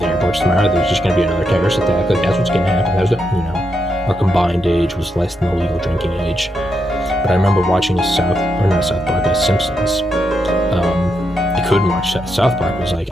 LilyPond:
<<
  \new Staff \with { instrumentName = "Grand piano" } { \time 3/4 \key des \major \tempo 4 = 168 <c'' ees''>8 <des'' f''>8 <ees'' ges''>8 <c'' ees''>8 <des'' f''>4 | <c'' ees''>8 <aes' c''>8 <bes' des''>8 <aes' c''>8 <c'' ees''>4 | <aes' des''>8 <c'' ees''>8 <des'' f''>8 <ees'' ges''>8 <f'' aes''>4 | <ges'' bes''>4 <f'' aes''>8 <ees'' ges''>8 <des'' f''>4 |
<des'' f''>4 <aes' ees''>2 | <des'' f''>8 <c'' ees''>8 <bes' des''>8 <aes' c''>8 <c'' ees''>4 | <aes' des''>8 <c'' ees''>8 <des'' f''>8 <ees'' ges''>8 <f'' aes''>8 <aes'' c'''>8 | <ges'' bes''>4 <f'' aes''>8 <ees'' ges''>8 <des'' f''>4 |
<c'' ees''>4 <ees'' ges''>8 <c'' ees''>8 <des'' f''>4 | <c'' ees''>4 <bes' des''>8 <aes' c''>8 <c'' ees''>4 | <aes' des''>4. <ees'' ges''>8 <f'' aes''>8 <aes'' c'''>8 | <ges'' bes''>4. <ees'' ges''>8 <des'' f''>8 <c'' ees''>8 | }
  \new Staff \with { instrumentName = "Grand piano" } { \clef bass \time 3/4 \key des \major ees,4 <aes c'>2 | aes,4 <ges aes c'>4 <ges aes c'>4 | f,4 <aes des'>2 | ges,4 des'2 |
aes,,4 <aes des'>2 | aes,,4 <aes c'>2 | des,4 <aes des'>2 | aes,4 <f aes des'>4 <f aes des'>4 |
ees,4 <aes c'>2 | aes,4 <ges aes c'>4 <ges aes c'>4 | f,4 <aes des'>2 | ges,4 <bes des'>4 <aes,, ges aes c'>4 | }
>>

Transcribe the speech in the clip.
the airports tomorrow, there's just going to be another terrorist attack. Like that's what's going to happen. That was, you know, our combined age was less than the legal drinking age. But I remember watching a South or not South Park, a Simpsons. Um, I couldn't watch South Park. Was like